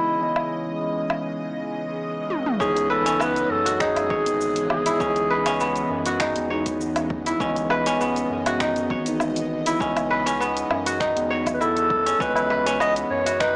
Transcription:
Already playing: C#2 C#3 E3 G#3 B3 C#4 E4 C#5 D#5
0.18 C#2 E3 B3
0.23 D#5
0.36 low woodblock
1.10 low woodblock
2.30 high tom
2.46 mid tom
2.59 C#2 E3 B3 C#4 D#4 G#4 C#5, kick, shaker
2.77 closed hi-hat, shaker
2.90 A4 B4
3.06 C#4, closed hi-hat, shaker
3.19 B3 B4, low woodblock, shaker
3.36 closed hi-hat, shaker
3.50 F#2 A4
3.59 B3
3.66 F#4, closed hi-hat, shaker
3.74 A4
3.80 D#4 G#4, finger snap, kick, shaker
3.96 closed hi-hat, low woodblock, shaker
4.10 G#1 C#5, kick
4.25 E3 B3 D#4, closed hi-hat, shaker
4.41 shaker
4.56 closed hi-hat, shaker
4.70 G#4, low woodblock
4.86 E4, closed hi-hat, shaker
4.99 C#2 E3 B3 C#4, kick, shaker
5.03 D#5
5.16 closed hi-hat, shaker
5.30 B4
5.46 C#4, closed hi-hat, low woodblock, shaker
5.60 B3, shaker
5.76 closed hi-hat, shaker
5.90 F#2
6.06 F#4, closed hi-hat, shaker
6.20 D#4, finger snap, kick, low woodblock, shaker
6.36 E2, closed hi-hat, shaker
6.48 E3 B3 D#4 C#5
6.66 kick, closed hi-hat, shaker
6.81 shaker
6.96 closed hi-hat, low woodblock, shaker
7.10 kick
7.26 E4, closed hi-hat, shaker
7.39 C#2 E3 B3 C#4, kick, shaker
7.43 D#5
7.56 closed hi-hat, shaker
7.70 B4, low woodblock
7.86 C#4, closed hi-hat, shaker
8.01 B3, shaker
8.16 closed hi-hat, shaker
8.30 F#2
8.46 F#4, closed hi-hat, low woodblock, shaker
8.60 D#4, finger snap, kick, shaker
8.76 closed hi-hat, shaker
8.90 G#1 C#5, kick
9.04 E3 B3, closed hi-hat, shaker
9.09 D#4
9.20 low woodblock, shaker
9.36 closed hi-hat, shaker
9.66 E4, closed hi-hat, shaker
9.79 C#2 E3 B3 C#4 D#5, kick, shaker
9.97 closed hi-hat, low woodblock, shaker
10.11 B4
10.26 C#4, closed hi-hat, shaker
10.40 B3, shaker
10.57 closed hi-hat, shaker
10.70 F#2, low woodblock
10.86 F#4, closed hi-hat, shaker
11.00 D#4, finger snap, kick, shaker
11.16 E2, closed hi-hat, shaker
11.30 C#5
11.46 kick, closed hi-hat, low woodblock, shaker
11.54 B4
11.61 E4 A4, shaker
11.77 closed hi-hat, shaker
11.90 kick
12.06 C#4, closed hi-hat, shaker
12.18 C#2 E3 B3 C#4 B4, kick, shaker
12.23 D#5
12.36 closed hi-hat, tabla na, shaker
12.50 B4, tabla tin
12.66 C#4, closed hi-hat, shaker
12.80 B3 D#5, low woodblock, shaker
12.96 closed hi-hat, shaker
13.11 F#2 C#5
13.26 F#4, closed hi-hat, tabla tin, shaker
13.40 D#4 B4, finger snap, kick, tabla tin, shaker

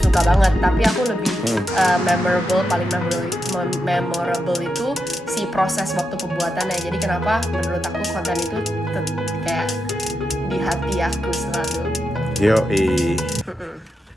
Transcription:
Already playing: D#1 G#3 D#4 G#4 D#5 A#5
0.03 kick, closed hi-hat
0.13 G#1, cross-stick, closed hi-hat
0.17 closed hi-hat
0.20 closed hi-hat
0.34 kick
0.44 closed hi-hat
0.55 G#1
0.65 A#1
0.75 G#1
0.85 snare, closed hi-hat
0.96 cross-stick
1.06 closed hi-hat
1.26 snare, closed hi-hat
1.47 open hi-hat
1.57 cross-stick
1.67 G#2 G#3 B3 A#4 B4, closed hi-hat, downlifter
1.78 A#5, closed hi-hat
1.81 closed hi-hat
1.85 closed hi-hat
1.88 closed hi-hat
1.99 G#4
2.09 closed hi-hat
2.29 B4 G#5
2.50 closed hi-hat
2.60 B4
2.70 closed hi-hat
2.91 closed hi-hat
3.01 B4
3.11 open hi-hat
3.32 C#3 C#4 E4 G#4, closed hi-hat
3.42 closed hi-hat
3.46 C#5, closed hi-hat
3.49 closed hi-hat
3.52 closed hi-hat
3.63 G#4
3.73 closed hi-hat
3.94 A#4
4.14 closed hi-hat
4.25 A#4
4.35 closed hi-hat
4.55 closed hi-hat
4.66 A#4
4.76 open hi-hat
4.96 D#3 A#3 B3 B4, closed hi-hat
5.07 closed hi-hat
5.10 closed hi-hat
5.13 closed hi-hat
5.17 closed hi-hat
5.27 A#4
5.37 closed hi-hat
5.58 C#5
5.78 closed hi-hat
5.89 C#5
5.99 closed hi-hat
6.19 closed hi-hat
6.30 C#5
6.40 open hi-hat
6.61 E2 E3 E4 G#4 B4, closed hi-hat
6.71 closed hi-hat
6.74 closed hi-hat
6.78 closed hi-hat
6.81 closed hi-hat
6.92 B4
7.02 B4, closed hi-hat
7.22 B4
7.43 closed hi-hat
7.53 C#5
7.63 closed hi-hat
7.84 closed hi-hat
7.94 D#5
8.04 open hi-hat
8.25 G#2 D#3 B3 A#4, closed hi-hat
8.35 A#4, closed hi-hat
8.39 closed hi-hat
8.42 closed hi-hat
8.56 G#4
8.66 closed hi-hat
8.87 B4
9.07 closed hi-hat
9.18 B4
9.28 closed hi-hat
9.48 closed hi-hat
9.59 B4
9.69 open hi-hat
9.89 C#2 C#3 G#3 E4 G#4, closed hi-hat
10.00 closed hi-hat
10.03 closed hi-hat
10.06 closed hi-hat
10.10 closed hi-hat
10.20 G#4
10.28 C#5, closed hi-hat
10.51 A#4
10.72 closed hi-hat
10.82 A#4
10.92 closed hi-hat
11.13 closed hi-hat
11.23 A#4
11.33 open hi-hat
11.54 D#2 B2 D#3 A#3 A#4, closed hi-hat
11.64 closed hi-hat
11.68 closed hi-hat
11.71 closed hi-hat
11.74 closed hi-hat
11.85 G#4
11.95 closed hi-hat
12.08 A#4
12.15 B4
12.36 closed hi-hat
12.47 B4
12.57 closed hi-hat
12.77 closed hi-hat
12.88 B4
12.98 open hi-hat
13.18 E2 E3 B3 E4 B4, closed hi-hat
13.29 closed hi-hat
13.32 closed hi-hat
13.35 closed hi-hat

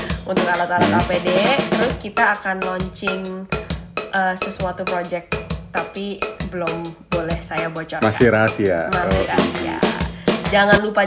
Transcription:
0.10 kick, closed hi-hat, tambourine
0.37 snare, clap, closed hi-hat, tambourine
0.54 clap, closed hi-hat, tambourine
0.81 snare, closed hi-hat, tambourine
1.00 kick, snare, tambourine
1.13 snare
1.27 snare, tambourine
1.36 snare
1.44 snare, clap, tambourine
1.58 snare
1.72 snare, tambourine
1.81 snare
1.90 kick, closed hi-hat
2.17 cross-stick, closed hi-hat
2.34 closed hi-hat
2.61 cross-stick, closed hi-hat
2.80 kick, closed hi-hat
3.07 cross-stick, closed hi-hat
3.25 closed hi-hat
3.52 kick, cross-stick, closed hi-hat
3.70 kick, closed hi-hat
3.97 cross-stick, closed hi-hat
4.15 closed hi-hat
4.41 cross-stick, closed hi-hat
4.60 kick, closed hi-hat
4.87 cross-stick, closed hi-hat
5.04 closed hi-hat
5.32 kick, cross-stick, closed hi-hat
5.50 kick, closed hi-hat
5.77 cross-stick, closed hi-hat
5.95 closed hi-hat
6.22 cross-stick, closed hi-hat
6.40 kick, closed hi-hat
6.67 cross-stick, closed hi-hat
6.85 closed hi-hat
7.12 kick, cross-stick, closed hi-hat
7.30 kick, closed hi-hat
7.57 cross-stick, closed hi-hat
7.76 closed hi-hat
8.02 cross-stick, closed hi-hat
8.20 kick, closed hi-hat
8.48 cross-stick, closed hi-hat
8.65 closed hi-hat
8.92 kick, cross-stick, closed hi-hat
9.11 kick, crash, tambourine
9.38 snare, clap, closed hi-hat, tambourine
9.55 clap, closed hi-hat, tambourine
9.82 snare, closed hi-hat, tambourine
10.01 kick, closed hi-hat, tambourine
10.26 snare, closed hi-hat, tambourine
10.45 kick, clap, closed hi-hat, tambourine
10.72 kick, snare, closed hi-hat, tambourine

